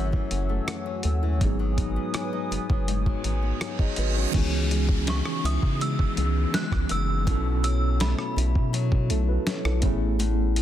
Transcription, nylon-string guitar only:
Already playing: F#2 E3 A3 C#4
0.12 E3
0.31 C#4
0.49 A3
0.67 E3
0.86 C#4
1.04 A3
1.23 E3
1.41 G#2
1.59 F#3
1.78 D#4
1.96 B3
2.14 F#3
2.33 D#4
2.51 B3
2.69 F#3
2.88 G#2
3.06 F#3
3.24 D#4
3.43 B3
3.61 F#3
3.79 D#4
3.98 B3
4.16 F#3
4.35 C#3
4.71 G#3
5.08 B3
5.44 E4
5.80 G#3
6.17 B3
6.54 G#3
6.90 B3
7.27 B2
7.63 F#3
8.00 A3
8.36 E4
8.73 F#3
9.10 A3
9.46 F#3
9.83 A2
10.19 A2
10.56 G#3

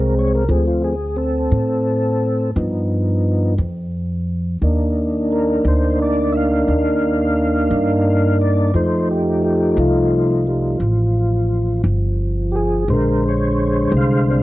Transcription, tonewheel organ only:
Already playing: G#3 C4
0.01 A#4
0.19 C#5
0.35 A#4
0.49 F3 A3 C4 G#4
0.67 F4
0.84 G#4
1.16 C4 A4
2.56 F3 B3 D#4
4.63 A#3 D4 D#4
5.32 A#4
5.68 C5
6.02 D5
6.32 E5
6.37 F5
8.41 D5
8.74 F3 A3 D#4 C5
9.11 G4
9.44 G4
9.80 A3 F4
10.47 G3 A3 D#4
12.52 G4
12.56 G#4
12.89 D3 G#3 A#4 C5
13.28 C#5
13.97 F5
14.30 G#3 C4 D4

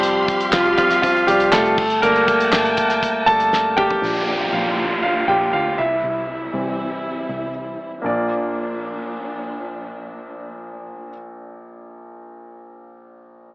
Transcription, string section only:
Already playing: G4 F5 C6
1.78 G5 A5
4.03 A#3 D4 F4
5.78 C3 G3 E4
8.04 A#2 F3 D4

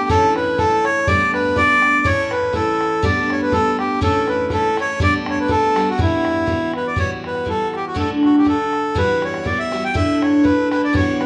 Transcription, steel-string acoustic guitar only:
Already playing: D4
0.09 A2 E3 A3 C#4 E4
0.58 E3 A3 C#4 E4
1.08 G3 A3 B3 D4
1.56 G3 A3 B3 D4
2.04 A2 E3 A3 C#4 E4
2.53 E3 A3 C#4 E4
3.02 G3 A3 B3 D4
3.52 G3 A3 B3 D4
4.01 A2 E3 A3 C#4 E4
4.51 E3 A3 C#4 E4
4.77 E3 A3 C#4 E4
5.00 G3 A3 B3 D4
5.48 G3 A3 B3 D4
5.76 G3 A3 B3 D4
5.98 E3 G3 B3 F#4
6.46 E3 G3 B3 F#4
6.96 E3 G3 B3 F#4
7.45 E3 G3 B3 F#4
7.94 D2 A2 D3 A3 D4 F#4
8.45 D3 A3 D4 F#4
8.95 E3 G3 B3 F#4
9.44 E3 G3 B3 F#4
9.71 E3 G3 B3 F#4
9.94 A2 D3 A3 D4 E4
10.43 D3 A3 D4 E4
10.71 D3 A3 D4 E4
10.93 E3 G3 B3 F#4

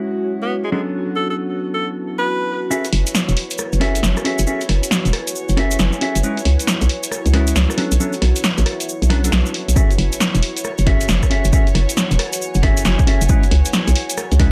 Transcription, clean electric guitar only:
Already playing: G#3 C#4 D#4 E4 B4
0.72 F#3 B3 C#4 D4 A4
2.70 C#4 F#4 G#4 A4 E5
3.80 C#4 F#4 G#4 A4 E5
4.25 C#4 F#4 G#4 A4 E5
4.47 C#4 F#4 G#4 A4 E5
5.57 C#4 F#4 G#4 A4 E5
6.01 C#4 F#4 G#4 A4 E5
6.23 G#3 C#4 D#4 E4 B4
7.33 G#3 C#4 D#4 E4 B4
7.77 F#3 B3 C#4 D4 A4
8.00 F#3 B3 C#4 D4 A4
9.10 F#3 B3 C#4 D4 B4
9.24 F#3 B3 C#4 D4 A4
9.76 C#4 F#4 G#4 A4 E5
10.86 C#4 F#4 G#4 A4 E5
11.30 C#4 F#4 G#4 A4 E5
11.52 C#4 F#4 G#4 A4 E5
12.63 C#4 F#4 G#4 A4 E5
13.07 C#4 F#4 G#4 A4 E5
13.29 G#3 C#4 D#4 E4 B4
14.39 G#3 C#4 D#4 E4 B4

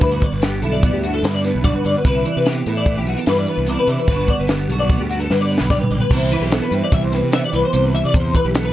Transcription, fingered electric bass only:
0.01 D2
0.32 G1
0.62 B1
0.93 D2
1.23 G2
1.55 B1
1.85 G2
2.05 C2
2.37 C3
2.66 A2
2.97 B1
3.27 G2
3.58 C2
3.87 C3
4.08 G1
4.39 G1
4.69 B1
4.99 D2
5.30 G2
5.61 B1
5.91 B1
6.11 C2
6.41 B1
6.71 G2
6.92 C2
7.23 C3
7.53 C2
7.73 C2
8.05 C3
8.14 E2
8.45 B1

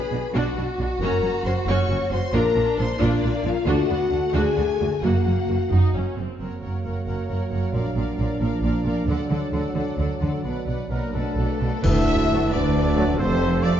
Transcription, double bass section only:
0.12 B1
0.34 B1
0.56 B1
0.78 B1
1.00 F#1
1.22 F#1
1.43 F#1
1.66 F#1
1.89 F#1
2.12 F#1
2.33 A#1
2.56 A#1
2.79 A#1
3.00 A#1
3.23 A#1
3.44 A#1
3.68 D2
3.90 D2
4.11 D2
4.33 D2
4.57 D2
4.79 D2
5.03 F#1
5.25 F#1
5.48 F#1
5.71 F#1
5.94 F#1
6.17 F#1
6.41 F#1
6.63 F#1
6.85 F#1
7.07 F#1
7.30 F#1
7.52 F#1
7.74 A#1
7.95 A#1
8.17 A#1
8.40 A#1
8.62 A#1
8.84 A#1
9.06 D2
9.30 D2
9.52 D2
9.75 D2
9.98 D2
10.21 D2
10.43 B1
10.66 B1
10.89 B1
11.12 B1
11.36 B1
11.60 B1
11.83 D2
12.52 D2
13.19 F1

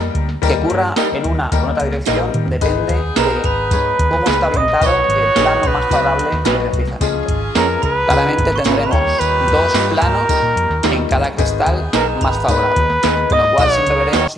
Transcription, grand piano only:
Already playing: G3 A#3 D#4 G4 A#4
0.42 G3 A#3 D#4 G4 A#4
0.96 G3 A#3 D#4 G4 A#4
1.52 G3 A#3 D#4 G4 A#4
2.07 G3 A#3 D#4 G4 A#4
2.61 G#3 B3 D#4 G#4 B4
3.17 G#3 B3 D#4 G#4 B4
3.71 G#3 B3 D#4 G#4 C#5
4.26 G#3 B3 D#4 G#4 B4
4.80 F#3 B3 D#4 F#4 B4
5.36 F#3 B3 D#4 F#4 G#4
5.90 F#3 B3 D#4 F#4 B4
6.45 F#3 B3 D#4 F#4 B4
7.01 F3 G#3 C#4 F4 G#4
7.56 F3 G#3 C#4 F4 B4
8.10 F3 G#3 C#4 F4 G#4
8.66 F3 G#3 C#4 F4 A#4
8.92 D#3 G3 D#4 G4
9.74 D#3 G3 A#3 D#4 F4
10.29 D#3 G3 A#3 D#4 G4
10.83 D#3 G3 A#3 D#4 F4
11.38 D#3 G#3 B3 D#4 G#4
11.93 D#3 G#3 B3 D#4 G#4
12.48 D#3 G#3 B3 D#4 B4
13.03 D#3 G#3 B3 D#4 G#4
13.58 D#3 F#3 B3 D#4 F#4
14.13 D#3 F#3 B3 D#4 F#4

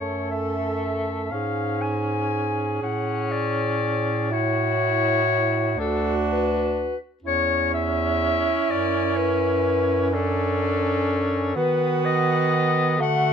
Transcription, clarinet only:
Already playing: C#5
0.31 E5
1.32 F5
1.82 G#5
2.83 F#5
3.32 D5
4.33 C#5
5.80 A4
6.29 B4
7.27 C#5
7.74 E5
8.71 D5
9.17 B4
10.14 A4
11.58 B4
12.05 D#5
13.02 F#5

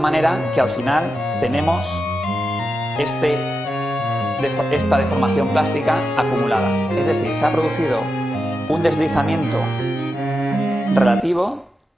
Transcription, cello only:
0.07 C#3
0.25 C3
0.44 A#2
0.62 G#2
0.80 A#2
0.98 C3
1.15 A#2
1.33 G#2
1.51 F#2
1.87 F2
2.05 F#2
2.23 G#2
2.59 A#2
2.95 C3
3.67 C#3
4.02 A#2
4.21 G#2
4.38 C3
4.74 F2
5.10 G2
5.46 G#2
5.82 A#2
6.17 C3
6.53 G2
6.89 G#2
7.26 A#2
7.98 C3
8.34 G#2
8.71 G#2
9.07 G#2
9.43 A#2
9.79 C3
10.15 C#3
10.51 G#3
10.87 G3

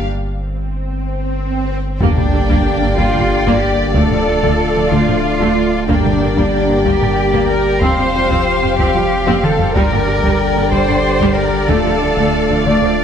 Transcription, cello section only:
2.02 D4
2.98 F4
3.62 G4
3.95 A4
4.92 F4
5.89 D4
6.86 G4
7.49 A#4
7.83 C5
8.79 G4
9.43 A4
9.76 A#4
10.73 C5
11.38 A#4
11.70 A4
12.67 D5

